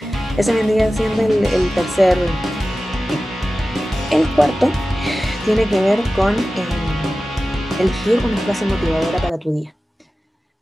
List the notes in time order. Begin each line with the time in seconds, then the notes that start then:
0.00 D#3 A#3
0.13 C#2 C#3 G#3 C#4, kick, open hi-hat
0.29 C#2 C#3 G#3, kick, open hi-hat
0.44 C#2, snare, open hi-hat
0.48 C#3 G#3 C#4
0.61 C#2 C#3 G#3, open hi-hat
0.79 C#2 C#3 G#3, kick, open hi-hat
0.96 C#2 C#3 G#3 C#4, kick, open hi-hat
1.11 G#1 C#3 G#3, snare
1.30 C#3 G#3, snare
1.44 C#2 C#3 G#3 C#4, kick, crash
1.61 C#2 C#3 G#3 C#4, kick
1.77 C#2 C#3 G#3 C#4, snare, crash
1.94 C#2 C#3 G#3 C#4
2.11 C#2 C#3 G#3 C#4, kick, crash
2.28 C#3 G#3 C#4, kick
2.43 C#2 C#3 G#3 C#4, snare, crash
2.60 B1 B2 F#3 B3, kick, crash
2.75 B1 B2 F#3 B3, crash
2.93 B2 F#3 B3, kick
3.09 B1 B2 F#3 B3, snare, crash
3.25 B1 B2 F#3 B3
3.42 F#2 B2 F#3 B3, kick, crash
3.59 B1 B2 F#3 B3, kick
3.72 B1 F#3 B3, snare, crash
3.77 B2
3.91 F#1 F#2 C#3 F#3, kick, crash
4.06 F#1 C#3 F#3, crash
4.10 F#2
4.25 F#1 F#2 C#3 F#3, kick
4.40 F#1 F#2 C#3 F#3, snare, crash
4.56 F#1 F#2 C#3 F#3
4.74 F#1 F#2 C#3 F#3, kick, crash
4.90 F#2 C#3 F#3, kick
5.04 C#2 C#3 F#3, snare, crash
5.09 F#2
5.23 B1 B2 F#3 B3, kick, crash
5.39 B1 B2 F#3 B3, crash
5.57 B2 F#3 B3, kick
5.72 B1 B2 F#3 B3, snare, crash
5.87 B1 B2 F#3 B3
6.04 F#2 B2 F#3 B3, kick, crash
6.21 B1 B2 F#3 B3, kick
6.37 B1 B2 F#3 B3, snare, crash
6.54 B1 B2 F#3 B3
6.70 C#2 C#3 G#3 C#4, kick, crash
6.87 C#2 C#3 G#3 C#4, kick
7.03 C#2 C#3 G#3 C#4, snare, crash
7.19 C#2 C#3 G#3 C#4
7.37 C#2 C#3 G#3 C#4, kick, crash
7.54 C#3 G#3 C#4, kick
7.70 C#2 C#3 G#3 C#4, snare, crash
7.86 B1 B2 F#3 B3, kick
8.01 B1 B2 F#3 B3, crash
8.20 B2 F#3 B3, kick
8.34 B1 B2 F#3 B3, snare, crash
8.50 B1 B2 F#3 B3
8.70 F#2 B2 F#3 B3, kick, crash
8.86 B1 B2 F#3 B3, kick
9.00 B1 B2 F#3 B3, snare, crash
9.17 F#1 F#2 C#3 F#3, kick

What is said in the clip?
Ese vendría siendo el, tercer tip. El cuarto tiene que ver con em, elegir una frase motivadora para tu día.